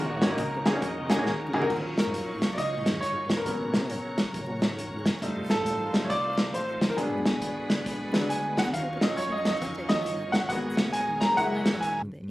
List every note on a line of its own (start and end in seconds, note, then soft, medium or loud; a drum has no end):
0.00 0.32 D#2 loud
0.00 0.62 D#3 medium
0.00 1.69 D#3 medium
0.00 0.22 F#3 medium
0.00 0.38 A#3 medium
0.00 1.67 A#3 medium
0.00 0.66 C#4 medium
0.00 1.68 C#4 medium
0.00 0.22 F#4 medium
0.00 1.69 F#4 medium
0.22 0.38 G#3 medium
0.22 0.27 A#3 medium
0.22 0.27 C#4 medium
0.22 0.27 D#4 medium
0.22 0.27 F#4 medium
0.22 0.38 G#4 medium
0.22 0.27 C#5 medium
0.22 snare loud
0.22 closed hi-hat medium
0.30 0.42 A#3 medium
0.30 0.42 C#4 medium
0.30 0.42 D#4 medium
0.30 0.42 F#4 medium
0.30 0.42 D#5 medium
0.38 0.76 C#2 loud
0.38 0.66 A#3 medium
0.38 0.66 A#4 medium
0.38 kick loud
0.38 closed hi-hat medium
0.66 0.71 A#3 medium
0.66 0.71 C#4 medium
0.66 0.82 C#4 medium
0.66 0.71 D#4 medium
0.66 0.71 F#4 medium
0.66 0.71 G#4 medium
0.66 0.82 C#5 medium
0.66 kick medium
0.66 snare loud
0.66 closed hi-hat medium
0.74 0.86 A#3 medium
0.74 0.86 C#4 medium
0.74 0.86 D#4 medium
0.74 0.86 F#4 medium
0.74 0.86 G#4 medium
0.82 1.20 F2 medium
0.82 1.26 D#4 medium
0.82 1.66 F#4 medium
0.82 1.66 A#4 medium
0.82 1.26 D#5 medium
0.82 kick loud
0.82 closed hi-hat medium
1.10 1.15 A#3 medium
1.10 1.15 C#4 medium
1.10 1.15 D#4 medium
1.10 1.15 F#4 medium
1.10 1.15 G#4 medium
1.10 snare loud
1.10 closed hi-hat medium
1.18 1.30 A#3 medium
1.18 1.30 C#4 medium
1.18 1.30 D#4 medium
1.18 1.30 F#4 medium
1.18 1.30 G#4 medium
1.26 1.50 D#2 medium
1.26 snare medium
1.53 1.68 C#2 medium
1.53 1.59 A#3 medium
1.53 1.59 C#4 medium
1.53 1.59 D#4 medium
1.53 1.59 F#4 medium
1.53 1.59 G#4 loud
1.53 mid tom medium
1.62 1.70 A#3 medium
1.62 1.69 C#4 medium
1.62 1.70 D#4 medium
1.62 1.70 F#4 medium
1.62 1.70 A#4 medium
1.62 floor tom loud
1.70 1.94 D#2 loud
1.70 3.45 D#3 medium
1.70 2.38 F#3 soft
1.70 3.45 F#3 medium
1.70 2.38 C#4 soft
1.70 3.45 C#4 medium
1.70 3.45 F4 medium
1.70 2.39 F4 soft
1.70 3.45 D#5 medium
1.70 3.45 F5 medium
1.70 3.45 C#6 medium
1.70 kick medium
1.70 crash medium
1.98 2.12 F2 medium
1.98 2.55 A#4 medium
1.98 snare loud
1.98 closed hi-hat medium
2.14 2.52 A#1 medium
2.14 closed hi-hat medium
2.42 kick medium
2.42 snare medium
2.42 closed hi-hat medium
2.53 2.58 D5 medium
2.58 2.82 C#2 loud
2.58 2.99 D#5 loud
2.58 kick loud
2.58 closed hi-hat medium
2.86 3.00 D#2 medium
2.86 snare loud
2.86 closed hi-hat medium
3.01 3.40 G1 medium
3.01 3.33 C#5 medium
3.01 closed hi-hat medium
3.29 kick medium
3.29 snare loud
3.29 closed hi-hat medium
3.36 3.44 A#4 medium
3.36 3.38 B4 medium
3.46 3.70 G#1 medium
3.46 5.21 C#3 medium
3.46 4.14 F#3 soft
3.46 4.15 A#3 soft
3.46 4.15 B3 soft
3.46 5.21 C#4 medium
3.46 4.15 C#4 medium
3.46 5.21 F#4 medium
3.46 4.58 A#4 medium
3.46 5.21 A#4 medium
3.46 5.21 C#5 medium
3.46 5.21 F#5 medium
3.46 5.20 A#5 medium
3.46 kick medium
3.46 closed hi-hat medium
3.74 3.88 B1 medium
3.74 snare loud
3.74 closed hi-hat medium
3.90 4.28 A#1 medium
3.90 closed hi-hat medium
4.18 kick medium
4.18 snare medium
4.18 closed hi-hat medium
4.34 4.72 F#1 medium
4.34 kick loud
4.34 closed hi-hat medium
4.62 snare loud
4.62 closed hi-hat medium
4.78 5.16 E1 medium
4.78 closed hi-hat medium
5.06 kick medium
5.06 snare loud
5.06 closed hi-hat medium
5.22 5.46 F1 loud
5.22 6.96 D#3 medium
5.22 5.92 G3 soft
5.22 6.96 A3 medium
5.22 5.92 A3 soft
5.22 6.96 C4 medium
5.22 6.96 D#4 medium
5.22 5.92 D#4 medium
5.22 6.96 F4 medium
5.22 6.96 F5 medium
5.22 6.96 A5 medium
5.22 6.97 C6 medium
5.22 kick medium
5.22 closed hi-hat medium
5.50 5.64 G1 medium
5.50 6.01 A4 loud
5.50 snare loud
5.50 closed hi-hat medium
5.66 6.03 A1 medium
5.66 closed hi-hat medium
5.93 6.08 G3 soft
5.93 6.08 A3 soft
5.93 6.08 D#4 medium
5.93 kick medium
5.93 snare loud
5.93 closed hi-hat medium
6.04 6.10 C#5 medium
6.10 6.48 C2 medium
6.10 6.51 D5 loud
6.10 kick loud
6.10 closed hi-hat medium
6.38 snare loud
6.38 closed hi-hat medium
6.54 6.91 A1 medium
6.54 6.91 C5 medium
6.54 closed hi-hat medium
6.81 kick medium
6.81 snare loud
6.81 closed hi-hat medium
6.90 6.97 A#4 medium
6.96 7.22 A#1 loud
6.96 8.72 D3 medium
6.96 7.30 F#3 soft
6.96 7.30 G#3 soft
6.96 8.72 G#3 medium
6.96 7.30 B3 soft
6.96 8.72 B3 medium
6.96 7.30 D4 medium
6.96 8.72 F#4 medium
6.96 8.09 G#4 medium
6.96 8.72 D5 medium
6.96 8.72 G#5 medium
6.96 8.73 B5 medium
6.96 kick medium
6.96 closed hi-hat medium
7.25 7.39 B1 loud
7.25 snare loud
7.25 closed hi-hat medium
7.42 7.66 G#1 medium
7.42 kick medium
7.42 closed hi-hat medium
7.70 7.84 F#1 medium
7.70 kick medium
7.70 snare loud
7.70 closed hi-hat medium
7.86 8.10 A#1 loud
7.86 kick loud
7.86 closed hi-hat medium
8.13 8.28 D2 medium
8.13 8.28 F#3 soft
8.13 8.28 G#3 soft
8.13 8.28 B3 soft
8.13 8.28 D4 medium
8.13 snare loud
8.13 closed hi-hat medium
8.29 8.67 D2 medium
8.29 8.60 G#5 medium
8.29 closed hi-hat medium
8.57 8.73 F#5 medium
8.57 kick medium
8.57 snare loud
8.57 closed hi-hat medium
8.73 8.97 D#2 loud
8.73 10.48 D#3 medium
8.73 12.03 F#3 medium
8.73 10.48 C#4 medium
8.73 10.48 F4 medium
8.73 10.48 D#5 medium
8.73 9.04 F5 medium
8.73 10.48 F5 medium
8.73 10.48 C#6 medium
8.73 kick loud
8.73 closed hi-hat medium
9.01 9.15 A#1 medium
9.01 9.88 F#3 medium
9.01 9.88 C#4 medium
9.01 9.89 F4 medium
9.01 9.18 D#5 medium
9.01 snare loud
9.01 closed hi-hat medium
9.17 9.55 F#2 medium
9.17 9.33 C#5 medium
9.17 closed hi-hat medium
9.32 9.45 D#5 medium
9.45 9.52 D#5 medium
9.45 kick medium
9.45 snare medium
9.45 closed hi-hat medium
9.62 9.86 F2 medium
9.62 kick loud
9.62 closed hi-hat medium
9.89 10.04 D#2 medium
9.89 10.04 F#3 soft
9.89 10.04 C#4 soft
9.89 10.05 F4 medium
9.89 10.35 D#5 loud
9.89 snare loud
9.89 closed hi-hat medium
10.06 10.43 G1 medium
10.06 closed hi-hat medium
10.32 10.47 F#5 medium
10.32 kick medium
10.32 snare loud
10.32 closed hi-hat medium
10.49 10.73 G#1 loud
10.49 11.37 G#3 medium
10.49 11.34 A#3 medium
10.49 11.34 B3 soft
10.49 11.34 F#4 medium
10.49 11.37 G#4 medium
10.49 11.37 A#4 medium
10.49 12.03 A#4 medium
10.49 10.90 F#5 medium
10.49 12.03 G#5 medium
10.49 12.03 A#5 medium
10.49 kick loud
10.49 closed hi-hat medium
10.77 10.91 B1 loud
10.77 snare loud
10.77 closed hi-hat medium
10.93 11.31 A#1 medium
10.93 11.22 G#5 loud
10.93 closed hi-hat medium
11.21 11.38 A#5 loud
11.21 kick medium
11.21 snare loud
11.21 closed hi-hat medium
11.37 11.62 F#1 loud
11.37 12.03 G#3 medium
11.37 12.03 A#3 soft
11.37 12.03 E4 medium
11.37 12.03 G#4 medium
11.37 12.03 E5 medium
11.37 11.83 F#5 loud
11.37 kick loud
11.37 closed hi-hat medium
11.66 11.82 G#1 medium
11.66 snare loud
11.66 closed hi-hat medium
11.81 12.03 A#1 loud
11.81 12.03 G#5 medium
11.81 closed hi-hat medium